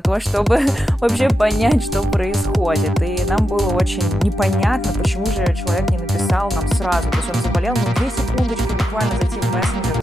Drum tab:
HH |xxoxxxoxxxoxxxox|xxoxxxoxxxoxxxox|xxoxxxoxxxoxxxox|xxoxxxoxxxoxxxox|
CP |----------------|----------------|----------------|----------------|
BD |o---o---o---o---|o---o---o---o---|o---o---o---o---|o---o---o---o---|

HH |xxoxxxoxxxoxxxox|xxoxxxoxxxoxxxox|
CP |----x-------x---|----x-------x---|
BD |o---o---o---o---|o---o---o---o---|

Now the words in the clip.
то, чтобы вообще понять, что происходит. И нам было очень непонятно, почему же человек не написал нам сразу. То есть он заболел, ну, две секундочки буквально зайти в мессенджер и